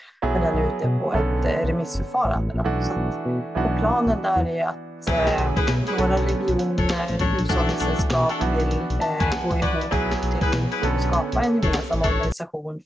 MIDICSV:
0, 0, Header, 1, 5, 480
1, 0, Start_track
1, 0, Tempo, 606061
1, 177, Time_signature, 4, 2, 24, 8
1, 9759, End_track
2, 0, Start_track
2, 0, Title_t, "Horn section"
2, 0, Program_c, 0, 61
2, 4014, Note_on_c, 0, 64, 93
2, 4017, Note_on_c, 0, 68, 85
2, 4018, Note_on_c, 0, 71, 96
2, 4180, Note_off_c, 0, 64, 0
2, 4182, Note_off_c, 0, 68, 0
2, 4182, Note_off_c, 0, 71, 0
2, 4406, Note_on_c, 0, 64, 77
2, 4408, Note_on_c, 0, 68, 78
2, 4410, Note_on_c, 0, 71, 84
2, 4519, Note_off_c, 0, 64, 0
2, 4520, Note_off_c, 0, 68, 0
2, 4520, Note_off_c, 0, 71, 0
2, 4646, Note_on_c, 0, 64, 71
2, 4648, Note_on_c, 0, 68, 69
2, 4651, Note_on_c, 0, 71, 78
2, 4759, Note_off_c, 0, 64, 0
2, 4760, Note_off_c, 0, 68, 0
2, 4761, Note_off_c, 0, 71, 0
2, 5366, Note_on_c, 0, 62, 72
2, 5368, Note_on_c, 0, 69, 67
2, 5370, Note_on_c, 0, 73, 76
2, 5479, Note_off_c, 0, 62, 0
2, 5480, Note_off_c, 0, 69, 0
2, 5481, Note_off_c, 0, 73, 0
2, 5696, Note_on_c, 0, 62, 74
2, 5697, Note_on_c, 0, 69, 68
2, 5700, Note_on_c, 0, 73, 79
2, 5861, Note_off_c, 0, 62, 0
2, 5862, Note_off_c, 0, 69, 0
2, 5863, Note_off_c, 0, 73, 0
2, 5936, Note_on_c, 0, 62, 94
2, 5938, Note_on_c, 0, 66, 88
2, 5941, Note_on_c, 0, 69, 99
2, 6101, Note_off_c, 0, 62, 0
2, 6102, Note_off_c, 0, 66, 0
2, 6103, Note_off_c, 0, 69, 0
2, 6174, Note_on_c, 0, 62, 78
2, 6176, Note_on_c, 0, 66, 70
2, 6179, Note_on_c, 0, 69, 78
2, 6340, Note_off_c, 0, 62, 0
2, 6341, Note_off_c, 0, 66, 0
2, 6343, Note_off_c, 0, 69, 0
2, 6565, Note_on_c, 0, 62, 72
2, 6568, Note_on_c, 0, 66, 71
2, 6570, Note_on_c, 0, 69, 84
2, 6678, Note_off_c, 0, 62, 0
2, 6679, Note_off_c, 0, 66, 0
2, 6680, Note_off_c, 0, 69, 0
2, 7286, Note_on_c, 0, 64, 70
2, 7289, Note_on_c, 0, 66, 61
2, 7291, Note_on_c, 0, 71, 76
2, 7399, Note_off_c, 0, 64, 0
2, 7400, Note_off_c, 0, 66, 0
2, 7401, Note_off_c, 0, 71, 0
2, 7614, Note_on_c, 0, 64, 77
2, 7617, Note_on_c, 0, 66, 70
2, 7618, Note_on_c, 0, 71, 76
2, 7780, Note_off_c, 0, 64, 0
2, 7781, Note_off_c, 0, 66, 0
2, 7782, Note_off_c, 0, 71, 0
2, 7851, Note_on_c, 0, 64, 93
2, 7854, Note_on_c, 0, 68, 90
2, 7855, Note_on_c, 0, 71, 102
2, 8019, Note_off_c, 0, 64, 0
2, 8020, Note_off_c, 0, 68, 0
2, 8021, Note_off_c, 0, 71, 0
2, 8244, Note_on_c, 0, 64, 82
2, 8245, Note_on_c, 0, 68, 74
2, 8248, Note_on_c, 0, 71, 89
2, 8357, Note_off_c, 0, 64, 0
2, 8358, Note_off_c, 0, 68, 0
2, 8360, Note_off_c, 0, 71, 0
2, 8484, Note_on_c, 0, 64, 75
2, 8485, Note_on_c, 0, 68, 68
2, 8489, Note_on_c, 0, 71, 81
2, 8598, Note_off_c, 0, 64, 0
2, 8598, Note_off_c, 0, 68, 0
2, 8600, Note_off_c, 0, 71, 0
2, 9204, Note_on_c, 0, 62, 71
2, 9207, Note_on_c, 0, 69, 64
2, 9210, Note_on_c, 0, 73, 81
2, 9318, Note_off_c, 0, 62, 0
2, 9319, Note_off_c, 0, 69, 0
2, 9321, Note_off_c, 0, 73, 0
2, 9533, Note_on_c, 0, 62, 78
2, 9534, Note_on_c, 0, 69, 75
2, 9538, Note_on_c, 0, 73, 80
2, 9699, Note_off_c, 0, 62, 0
2, 9700, Note_off_c, 0, 69, 0
2, 9702, Note_off_c, 0, 73, 0
2, 9759, End_track
3, 0, Start_track
3, 0, Title_t, "Grand piano"
3, 0, Program_c, 1, 0
3, 176, Note_on_c, 1, 54, 79
3, 178, Note_on_c, 1, 59, 70
3, 181, Note_on_c, 1, 64, 67
3, 184, Note_on_c, 1, 68, 83
3, 350, Control_c, 1, 64, 127
3, 883, Note_off_c, 1, 59, 0
3, 889, Note_on_c, 1, 49, 53
3, 895, Note_on_c, 1, 59, 60
3, 897, Note_off_c, 1, 54, 0
3, 899, Note_off_c, 1, 64, 0
3, 901, Note_off_c, 1, 68, 0
3, 901, Note_on_c, 1, 61, 61
3, 906, Control_c, 1, 64, 0
3, 908, Note_on_c, 1, 69, 69
3, 940, Note_on_c, 1, 50, 68
3, 958, Note_off_c, 1, 49, 0
3, 1059, Control_c, 1, 64, 127
3, 2072, Note_off_c, 1, 59, 0
3, 2075, Note_off_c, 1, 61, 0
3, 2079, Note_off_c, 1, 69, 0
3, 2094, Note_on_c, 1, 52, 73
3, 2095, Note_off_c, 1, 50, 0
3, 2097, Note_on_c, 1, 57, 67
3, 2101, Note_on_c, 1, 62, 69
3, 2103, Note_on_c, 1, 66, 81
3, 2109, Control_c, 1, 64, 0
3, 2225, Control_c, 1, 64, 127
3, 2798, Note_off_c, 1, 52, 0
3, 2809, Note_off_c, 1, 62, 0
3, 2810, Note_on_c, 1, 52, 70
3, 2816, Note_off_c, 1, 66, 0
3, 2816, Note_on_c, 1, 59, 57
3, 2817, Note_off_c, 1, 57, 0
3, 2821, Note_on_c, 1, 62, 61
3, 2828, Note_on_c, 1, 66, 74
3, 2829, Control_c, 1, 64, 0
3, 2984, Control_c, 1, 64, 127
3, 3990, Note_off_c, 1, 52, 0
3, 3993, Note_off_c, 1, 59, 0
3, 3995, Note_off_c, 1, 62, 0
3, 3999, Note_off_c, 1, 66, 0
3, 4013, Note_on_c, 1, 54, 75
3, 4016, Note_on_c, 1, 59, 69
3, 4020, Note_on_c, 1, 64, 65
3, 4023, Note_on_c, 1, 68, 84
3, 4028, Control_c, 1, 64, 0
3, 4165, Control_c, 1, 64, 127
3, 4723, Note_off_c, 1, 59, 0
3, 4728, Note_on_c, 1, 50, 67
3, 4735, Note_off_c, 1, 54, 0
3, 4735, Note_on_c, 1, 59, 59
3, 4739, Note_off_c, 1, 64, 0
3, 4740, Note_off_c, 1, 68, 0
3, 4741, Note_on_c, 1, 61, 64
3, 4749, Control_c, 1, 64, 0
3, 4749, Note_on_c, 1, 69, 71
3, 4879, Control_c, 1, 64, 127
3, 5909, Note_off_c, 1, 50, 0
3, 5912, Note_off_c, 1, 59, 0
3, 5915, Note_off_c, 1, 61, 0
3, 5919, Note_off_c, 1, 69, 0
3, 5933, Note_on_c, 1, 52, 81
3, 5937, Note_on_c, 1, 57, 72
3, 5940, Note_on_c, 1, 62, 66
3, 5944, Note_on_c, 1, 66, 88
3, 5947, Control_c, 1, 64, 0
3, 6105, Control_c, 1, 64, 127
3, 6638, Note_off_c, 1, 52, 0
3, 6650, Note_on_c, 1, 52, 69
3, 6651, Note_off_c, 1, 62, 0
3, 6655, Note_on_c, 1, 59, 58
3, 6657, Note_off_c, 1, 57, 0
3, 6657, Note_off_c, 1, 66, 0
3, 6663, Note_on_c, 1, 62, 63
3, 6669, Control_c, 1, 64, 0
3, 6669, Note_on_c, 1, 66, 75
3, 6804, Control_c, 1, 64, 127
3, 7136, Note_on_c, 1, 81, 66
3, 7277, Note_off_c, 1, 81, 0
3, 7287, Note_on_c, 1, 80, 76
3, 7371, Note_off_c, 1, 80, 0
3, 7376, Note_on_c, 1, 78, 73
3, 7600, Note_off_c, 1, 78, 0
3, 7617, Note_on_c, 1, 74, 72
3, 7830, Note_off_c, 1, 52, 0
3, 7832, Note_off_c, 1, 59, 0
3, 7836, Note_off_c, 1, 62, 0
3, 7839, Note_off_c, 1, 66, 0
3, 7840, Note_off_c, 1, 74, 0
3, 7848, Note_on_c, 1, 54, 81
3, 7853, Note_on_c, 1, 59, 74
3, 7855, Note_on_c, 1, 64, 73
3, 7859, Note_on_c, 1, 68, 87
3, 7867, Control_c, 1, 64, 0
3, 8013, Control_c, 1, 64, 127
3, 8560, Note_off_c, 1, 59, 0
3, 8565, Note_on_c, 1, 50, 70
3, 8572, Note_on_c, 1, 59, 64
3, 8573, Note_off_c, 1, 54, 0
3, 8576, Note_off_c, 1, 64, 0
3, 8579, Note_off_c, 1, 68, 0
3, 8579, Note_on_c, 1, 61, 65
3, 8585, Note_on_c, 1, 69, 74
3, 8588, Control_c, 1, 64, 0
3, 8704, Control_c, 1, 64, 127
3, 9747, Note_off_c, 1, 50, 0
3, 9751, Note_off_c, 1, 59, 0
3, 9754, Note_off_c, 1, 61, 0
3, 9757, Note_off_c, 1, 69, 0
3, 9759, End_track
4, 0, Start_track
4, 0, Title_t, "Analog synth bass"
4, 0, Program_c, 2, 38
4, 181, Note_on_c, 2, 35, 108
4, 353, Note_off_c, 2, 35, 0
4, 422, Note_on_c, 2, 35, 90
4, 529, Note_off_c, 2, 35, 0
4, 661, Note_on_c, 2, 47, 94
4, 769, Note_off_c, 2, 47, 0
4, 899, Note_on_c, 2, 35, 110
4, 1181, Note_off_c, 2, 35, 0
4, 1292, Note_on_c, 2, 35, 75
4, 1355, Note_off_c, 2, 35, 0
4, 1535, Note_on_c, 2, 30, 91
4, 1597, Note_off_c, 2, 30, 0
4, 1772, Note_on_c, 2, 33, 82
4, 1835, Note_off_c, 2, 33, 0
4, 1857, Note_on_c, 2, 33, 91
4, 1967, Note_off_c, 2, 33, 0
4, 2010, Note_on_c, 2, 34, 96
4, 2074, Note_off_c, 2, 34, 0
4, 2099, Note_on_c, 2, 35, 120
4, 2272, Note_off_c, 2, 35, 0
4, 2340, Note_on_c, 2, 35, 84
4, 2448, Note_off_c, 2, 35, 0
4, 2576, Note_on_c, 2, 47, 99
4, 2686, Note_off_c, 2, 47, 0
4, 2815, Note_on_c, 2, 35, 98
4, 3099, Note_off_c, 2, 35, 0
4, 3210, Note_on_c, 2, 35, 84
4, 3274, Note_off_c, 2, 35, 0
4, 3450, Note_on_c, 2, 40, 93
4, 3514, Note_off_c, 2, 40, 0
4, 4021, Note_on_c, 2, 35, 103
4, 4193, Note_off_c, 2, 35, 0
4, 4259, Note_on_c, 2, 35, 90
4, 4368, Note_off_c, 2, 35, 0
4, 4499, Note_on_c, 2, 47, 92
4, 4607, Note_off_c, 2, 47, 0
4, 4739, Note_on_c, 2, 35, 101
4, 5021, Note_off_c, 2, 35, 0
4, 5131, Note_on_c, 2, 35, 81
4, 5194, Note_off_c, 2, 35, 0
4, 5370, Note_on_c, 2, 30, 104
4, 5434, Note_off_c, 2, 30, 0
4, 5610, Note_on_c, 2, 33, 87
4, 5674, Note_off_c, 2, 33, 0
4, 5700, Note_on_c, 2, 33, 94
4, 5808, Note_off_c, 2, 33, 0
4, 5849, Note_on_c, 2, 34, 92
4, 5913, Note_off_c, 2, 34, 0
4, 5938, Note_on_c, 2, 35, 118
4, 6111, Note_off_c, 2, 35, 0
4, 6178, Note_on_c, 2, 35, 85
4, 6287, Note_off_c, 2, 35, 0
4, 6416, Note_on_c, 2, 47, 104
4, 6526, Note_off_c, 2, 47, 0
4, 6659, Note_on_c, 2, 35, 102
4, 6942, Note_off_c, 2, 35, 0
4, 7046, Note_on_c, 2, 35, 84
4, 7112, Note_off_c, 2, 35, 0
4, 7292, Note_on_c, 2, 40, 86
4, 7355, Note_off_c, 2, 40, 0
4, 7860, Note_on_c, 2, 35, 106
4, 8033, Note_off_c, 2, 35, 0
4, 8096, Note_on_c, 2, 35, 91
4, 8206, Note_off_c, 2, 35, 0
4, 8337, Note_on_c, 2, 47, 91
4, 8446, Note_off_c, 2, 47, 0
4, 8573, Note_on_c, 2, 35, 105
4, 8858, Note_off_c, 2, 35, 0
4, 8969, Note_on_c, 2, 35, 81
4, 9033, Note_off_c, 2, 35, 0
4, 9211, Note_on_c, 2, 30, 102
4, 9274, Note_off_c, 2, 30, 0
4, 9449, Note_on_c, 2, 33, 88
4, 9513, Note_off_c, 2, 33, 0
4, 9539, Note_on_c, 2, 33, 90
4, 9647, Note_off_c, 2, 33, 0
4, 9690, Note_on_c, 2, 34, 93
4, 9754, Note_off_c, 2, 34, 0
4, 9759, End_track
5, 0, Start_track
5, 0, Title_t, "Drums"
5, 4018, Note_on_c, 9, 36, 122
5, 4018, Note_on_c, 9, 42, 82
5, 4097, Note_off_c, 9, 42, 0
5, 4098, Note_off_c, 9, 36, 0
5, 4172, Note_on_c, 9, 38, 64
5, 4174, Note_on_c, 9, 42, 49
5, 4251, Note_off_c, 9, 38, 0
5, 4253, Note_off_c, 9, 42, 0
5, 4262, Note_on_c, 9, 42, 66
5, 4341, Note_off_c, 9, 42, 0
5, 4408, Note_on_c, 9, 36, 102
5, 4410, Note_on_c, 9, 42, 39
5, 4487, Note_off_c, 9, 36, 0
5, 4489, Note_off_c, 9, 42, 0
5, 4496, Note_on_c, 9, 42, 75
5, 4497, Note_on_c, 9, 39, 76
5, 4498, Note_on_c, 9, 38, 95
5, 4576, Note_off_c, 9, 39, 0
5, 4576, Note_off_c, 9, 42, 0
5, 4577, Note_off_c, 9, 38, 0
5, 4646, Note_on_c, 9, 42, 53
5, 4726, Note_off_c, 9, 42, 0
5, 4739, Note_on_c, 9, 42, 72
5, 4818, Note_off_c, 9, 42, 0
5, 4888, Note_on_c, 9, 42, 53
5, 4967, Note_off_c, 9, 42, 0
5, 4978, Note_on_c, 9, 42, 79
5, 5057, Note_off_c, 9, 42, 0
5, 5131, Note_on_c, 9, 42, 49
5, 5210, Note_off_c, 9, 42, 0
5, 5221, Note_on_c, 9, 42, 58
5, 5300, Note_off_c, 9, 42, 0
5, 5368, Note_on_c, 9, 42, 49
5, 5370, Note_on_c, 9, 36, 99
5, 5447, Note_off_c, 9, 42, 0
5, 5449, Note_off_c, 9, 36, 0
5, 5460, Note_on_c, 9, 39, 77
5, 5460, Note_on_c, 9, 42, 66
5, 5461, Note_on_c, 9, 38, 108
5, 5539, Note_off_c, 9, 42, 0
5, 5540, Note_off_c, 9, 38, 0
5, 5540, Note_off_c, 9, 39, 0
5, 5609, Note_on_c, 9, 42, 52
5, 5688, Note_off_c, 9, 42, 0
5, 5697, Note_on_c, 9, 42, 74
5, 5698, Note_on_c, 9, 36, 88
5, 5776, Note_off_c, 9, 42, 0
5, 5778, Note_off_c, 9, 36, 0
5, 5849, Note_on_c, 9, 42, 57
5, 5929, Note_off_c, 9, 42, 0
5, 5936, Note_on_c, 9, 42, 81
5, 5937, Note_on_c, 9, 36, 122
5, 6015, Note_off_c, 9, 42, 0
5, 6016, Note_off_c, 9, 36, 0
5, 6089, Note_on_c, 9, 38, 70
5, 6091, Note_on_c, 9, 42, 51
5, 6169, Note_off_c, 9, 38, 0
5, 6171, Note_off_c, 9, 42, 0
5, 6179, Note_on_c, 9, 42, 71
5, 6258, Note_off_c, 9, 42, 0
5, 6327, Note_on_c, 9, 36, 97
5, 6329, Note_on_c, 9, 42, 44
5, 6406, Note_off_c, 9, 36, 0
5, 6408, Note_off_c, 9, 42, 0
5, 6417, Note_on_c, 9, 42, 76
5, 6418, Note_on_c, 9, 38, 100
5, 6418, Note_on_c, 9, 39, 75
5, 6496, Note_off_c, 9, 42, 0
5, 6497, Note_off_c, 9, 39, 0
5, 6498, Note_off_c, 9, 38, 0
5, 6568, Note_on_c, 9, 42, 52
5, 6647, Note_off_c, 9, 42, 0
5, 6662, Note_on_c, 9, 42, 73
5, 6741, Note_off_c, 9, 42, 0
5, 6809, Note_on_c, 9, 42, 52
5, 6888, Note_off_c, 9, 42, 0
5, 6898, Note_on_c, 9, 42, 72
5, 6977, Note_off_c, 9, 42, 0
5, 7050, Note_on_c, 9, 42, 49
5, 7129, Note_off_c, 9, 42, 0
5, 7139, Note_on_c, 9, 42, 58
5, 7219, Note_off_c, 9, 42, 0
5, 7289, Note_on_c, 9, 36, 94
5, 7289, Note_on_c, 9, 42, 49
5, 7368, Note_off_c, 9, 42, 0
5, 7369, Note_off_c, 9, 36, 0
5, 7383, Note_on_c, 9, 39, 86
5, 7383, Note_on_c, 9, 42, 72
5, 7384, Note_on_c, 9, 38, 109
5, 7462, Note_off_c, 9, 39, 0
5, 7462, Note_off_c, 9, 42, 0
5, 7463, Note_off_c, 9, 38, 0
5, 7528, Note_on_c, 9, 36, 92
5, 7529, Note_on_c, 9, 42, 49
5, 7607, Note_off_c, 9, 36, 0
5, 7609, Note_off_c, 9, 42, 0
5, 7619, Note_on_c, 9, 36, 89
5, 7621, Note_on_c, 9, 42, 81
5, 7698, Note_off_c, 9, 36, 0
5, 7700, Note_off_c, 9, 42, 0
5, 7772, Note_on_c, 9, 42, 55
5, 7851, Note_off_c, 9, 42, 0
5, 7858, Note_on_c, 9, 36, 113
5, 7860, Note_on_c, 9, 42, 76
5, 7938, Note_off_c, 9, 36, 0
5, 7939, Note_off_c, 9, 42, 0
5, 8010, Note_on_c, 9, 38, 69
5, 8012, Note_on_c, 9, 42, 45
5, 8089, Note_off_c, 9, 38, 0
5, 8091, Note_off_c, 9, 42, 0
5, 8099, Note_on_c, 9, 42, 77
5, 8178, Note_off_c, 9, 42, 0
5, 8247, Note_on_c, 9, 36, 99
5, 8247, Note_on_c, 9, 42, 44
5, 8326, Note_off_c, 9, 36, 0
5, 8327, Note_off_c, 9, 42, 0
5, 8338, Note_on_c, 9, 42, 75
5, 8339, Note_on_c, 9, 39, 78
5, 8340, Note_on_c, 9, 38, 97
5, 8418, Note_off_c, 9, 39, 0
5, 8418, Note_off_c, 9, 42, 0
5, 8419, Note_off_c, 9, 38, 0
5, 8487, Note_on_c, 9, 42, 49
5, 8566, Note_off_c, 9, 42, 0
5, 8579, Note_on_c, 9, 42, 74
5, 8658, Note_off_c, 9, 42, 0
5, 8727, Note_on_c, 9, 42, 53
5, 8806, Note_off_c, 9, 42, 0
5, 8816, Note_on_c, 9, 42, 74
5, 8896, Note_off_c, 9, 42, 0
5, 8967, Note_on_c, 9, 42, 52
5, 9046, Note_off_c, 9, 42, 0
5, 9056, Note_on_c, 9, 42, 54
5, 9135, Note_off_c, 9, 42, 0
5, 9207, Note_on_c, 9, 42, 55
5, 9209, Note_on_c, 9, 36, 101
5, 9286, Note_off_c, 9, 42, 0
5, 9288, Note_off_c, 9, 36, 0
5, 9297, Note_on_c, 9, 39, 81
5, 9297, Note_on_c, 9, 42, 72
5, 9298, Note_on_c, 9, 38, 103
5, 9376, Note_off_c, 9, 39, 0
5, 9376, Note_off_c, 9, 42, 0
5, 9377, Note_off_c, 9, 38, 0
5, 9445, Note_on_c, 9, 42, 50
5, 9524, Note_off_c, 9, 42, 0
5, 9535, Note_on_c, 9, 42, 77
5, 9537, Note_on_c, 9, 36, 84
5, 9614, Note_off_c, 9, 42, 0
5, 9616, Note_off_c, 9, 36, 0
5, 9688, Note_on_c, 9, 42, 57
5, 9759, Note_off_c, 9, 42, 0
5, 9759, End_track
0, 0, End_of_file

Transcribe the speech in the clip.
Men den är ute på ett eh, remissförfarande. Då. Så att, och planen där är att eh, några regioner, hushållningssällskap vill eh, gå ihop till att skapa en gemensam organisation